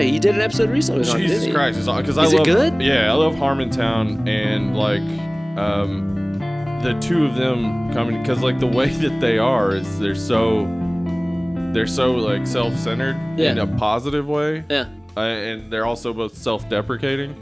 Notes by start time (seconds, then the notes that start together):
Already playing: A2 A3 F4
0.04 D4
0.28 F4
0.53 C3 G3 D4 E4
0.77 muted clean electric guitar stroke
1.01 E3
1.25 E4
1.74 G2 D4
2.00 G3
2.24 D4
2.47 F2 A3 F4, muted clean electric guitar stroke
2.73 C4
2.96 F3
3.21 E4
3.71 C3 C4
3.94 A2
4.19 B2
4.43 C3 G3 D4 E4
4.68 B3
4.80 D4
4.92 E3
5.18 E4
5.67 G2 D4
5.92 G3
6.16 D4
6.40 D3 D4 F4
6.67 F4
6.89 A3
7.15 F4
7.63 A2 F4
7.89 D4
8.12 F4
8.36 C3 G3 D4 E4
8.60 B3
8.73 D4
8.85 E3
9.10 E4
9.59 G2 B3
9.71 D4
9.85 G3
10.09 D4
10.33 F2 A3 C4 F4
10.81 F3
11.06 E4
11.55 C4, muted clean electric guitar stroke
11.79 muted clean electric guitar stroke
12.05 C4
12.27 C3 G3 D4 E4
12.51 B3
12.63 D4
12.74 E3
13.00 E4
13.47 G2 D4
13.72 B2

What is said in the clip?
He did an episode recently. With him, Jesus he? Christ, because I Is it love good? Yeah, I love Harmontown and like um the two of them coming because like the way that they are is they're so they're so like self-centered in a positive way Yeah, uh, and they're also both self-deprecating